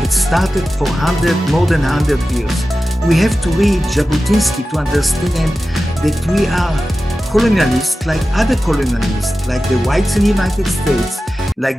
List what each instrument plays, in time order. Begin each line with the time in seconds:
0.05 analog synth bass F#1, supersaw synth F#3 F#4 A4 E5 G#5, digital synth lead G#5, kick, closed hi-hat
0.16 snare
0.25 fm electric piano F#5, closed hi-hat
0.37 analog synth bass F#1, supersaw synth F#3 F#4 A4 E5 G#5, digital synth lead G#5, kick, closed hi-hat
0.41 closed hi-hat
0.46 closed hi-hat
0.57 closed hi-hat
0.66 analog synth bass F#1, supersaw synth F#3 A4 E5 A5, fm electric piano E5, digital synth lead A5, kick, closed hi-hat
0.70 closed hi-hat
0.73 closed hi-hat
0.87 snare, closed hi-hat, high tom
0.98 high tom
1.07 analog synth bass F#1, supersaw synth F#3 F#4 A4 E5 B5, digital synth lead B5, closed hi-hat
1.18 closed hi-hat, mid tom
1.23 closed hi-hat
1.27 analog synth bass F#2, supersaw synth F#3 F#4 A4 E5 B5, digital synth lead B5, snare, closed hi-hat
1.48 analog synth bass F#2, supersaw synth F#3 F#4 A4 E5 B5, digital synth lead B5, kick, snare, closed hi-hat
1.59 mid tom
1.68 analog synth bass B1, supersaw synth B3 F#4 C#5 D5 A5, digital synth lead A5, kick, closed hi-hat
1.89 closed hi-hat
2.00 analog synth bass B1, supersaw synth B3 F#4 C#5 D5 C#6, digital synth lead C#6, kick, closed hi-hat
2.05 closed hi-hat
2.09 closed hi-hat
2.21 closed hi-hat
2.29 analog synth bass B1, supersaw synth B3 F#4 C#5 D5 A5, digital synth lead A5, kick, closed hi-hat
2.33 closed hi-hat
2.36 closed hi-hat
2.50 snare, closed hi-hat
2.70 fm electric piano E5, closed hi-hat
2.82 closed hi-hat
2.86 closed hi-hat
2.91 closed hi-hat
3.02 fm electric piano E5
3.11 analog synth bass B1, supersaw synth B3 F#4 C#5 D5 A5, digital synth lead A5, closed hi-hat
3.31 analog synth bass B1, supersaw synth B3 F#4 C#5 D5 A5, digital synth lead A5, kick, closed hi-hat
3.52 closed hi-hat
3.63 analog synth bass B1, supersaw synth B3 F#4 C#5 D5 A5, digital synth lead A5, kick, closed hi-hat
3.68 closed hi-hat
3.73 closed hi-hat
3.84 fm electric piano A5, closed hi-hat
3.93 analog synth bass B1, supersaw synth B3 F#4 C#5 D5 B5, digital synth lead B5, kick, closed hi-hat
3.97 closed hi-hat
4.00 closed hi-hat
4.13 snare, closed hi-hat
4.33 analog synth bass B1, supersaw synth B3 F#4 C#5 D5 G#5, digital synth lead G#5, closed hi-hat
4.45 analog synth bass B1, supersaw synth B3 F#4 C#5 D5 G#5, digital synth lead G#5, closed hi-hat
4.49 closed hi-hat
4.54 closed hi-hat
4.65 fm electric piano A5
4.74 kick, closed hi-hat
4.86 analog synth bass B1, supersaw synth B3 F#4 C#5 D5 A5, fm electric piano A5, digital synth lead A5
4.95 analog synth bass E1, supersaw synth E3 B3 F#4 C#5 D5 G#5, digital synth lead G#5, kick, closed hi-hat
5.15 closed hi-hat
5.26 analog synth bass E1, supersaw synth E3 B3 F#4 C#5 D5 C#6, digital synth lead C#6, kick, closed hi-hat
5.31 closed hi-hat
5.36 closed hi-hat
5.47 closed hi-hat
5.56 analog synth bass E1, supersaw synth E3 B3 F#4 C#5 D5 G#5, digital synth lead G#5, kick, closed hi-hat
5.60 closed hi-hat
5.63 closed hi-hat
5.76 snare, closed hi-hat
5.97 fm electric piano E5, closed hi-hat
6.08 closed hi-hat
6.12 closed hi-hat
6.17 closed hi-hat
6.29 fm electric piano E5
6.37 analog synth bass E1, supersaw synth E3 B3 F#4 C#5 D5 G#5, digital synth lead G#5, closed hi-hat
6.58 analog synth bass E1, supersaw synth E3 B3 F#4 C#5 D5 G#5, digital synth lead G#5, kick, closed hi-hat
6.78 fm electric piano F#5, closed hi-hat
6.90 analog synth bass E1, supersaw synth E3 B3 F#4 C#5 D5 G#5, digital synth lead G#5, kick, closed hi-hat
6.94 closed hi-hat
6.99 closed hi-hat
7.10 closed hi-hat
7.19 analog synth bass E1, supersaw synth B3 F#4 C#5 D5 B5, fm electric piano E5, digital synth lead B5, kick, closed hi-hat
7.23 closed hi-hat
7.26 closed hi-hat
7.40 snare, closed hi-hat
7.60 analog synth bass E1, supersaw synth E3 B3 F#4 C#5 D5 F#5, digital synth lead F#5, closed hi-hat
7.71 analog synth bass E1, supersaw synth E3 B3 F#4 C#5 D5 F#5, digital synth lead F#5, closed hi-hat
7.76 closed hi-hat
7.81 closed hi-hat
8.01 kick, closed hi-hat
8.12 analog synth bass E1, supersaw synth E3 B3 F#4 C#5 D5 G#5, digital synth lead G#5
8.21 analog synth bass F#1, supersaw synth F#3 F#4 A4 E5 G#5, digital synth lead G#5, kick, closed hi-hat
8.42 closed hi-hat
8.53 analog synth bass F#1, supersaw synth F#3 F#4 A4 E5 B5, digital synth lead B5, kick, closed hi-hat
8.57 closed hi-hat
8.62 closed hi-hat
8.73 closed hi-hat
8.82 analog synth bass F#1, supersaw synth F#3 F#4 A4 E5 G#5, digital synth lead G#5, kick, closed hi-hat
8.86 closed hi-hat
8.89 closed hi-hat
9.03 snare, closed hi-hat
9.23 fm electric piano E5, closed hi-hat
9.35 closed hi-hat
9.39 closed hi-hat
9.44 closed hi-hat
9.55 fm electric piano E5
9.64 analog synth bass F#1, supersaw synth F#3 F#4 A4 E5 G#5, digital synth lead G#5, closed hi-hat
9.84 analog synth bass F#1, supersaw synth F#3 F#4 A4 E5 G#5, digital synth lead G#5, kick, closed hi-hat
10.05 closed hi-hat
10.16 analog synth bass F#1, supersaw synth F#3 F#4 A4 G#5, digital synth lead G#5, kick, closed hi-hat
10.21 closed hi-hat
10.25 closed hi-hat
10.37 fm electric piano A5, closed hi-hat
10.46 analog synth bass F#1, supersaw synth F#3 F#4 A4 E5, digital synth lead A5, kick, closed hi-hat
10.50 closed hi-hat
10.53 closed hi-hat
10.66 snare, closed hi-hat
10.86 analog synth bass F#1, supersaw synth F#3 F#4 A4 E5 F#5, digital synth lead F#5, closed hi-hat
10.98 analog synth bass F#1, supersaw synth F#3 F#4 A4 E5 F#5, digital synth lead F#5, closed hi-hat
11.03 closed hi-hat
11.07 closed hi-hat
11.18 fm electric piano A5
11.27 kick, closed hi-hat
11.39 analog synth bass F#2, supersaw synth F#3 F#4 A4 E5 G#5, digital synth lead G#5, fm electric piano A5
11.48 analog synth bass C#2, supersaw synth C#4 G#4 E5 C#6, digital synth lead C#6, kick, closed hi-hat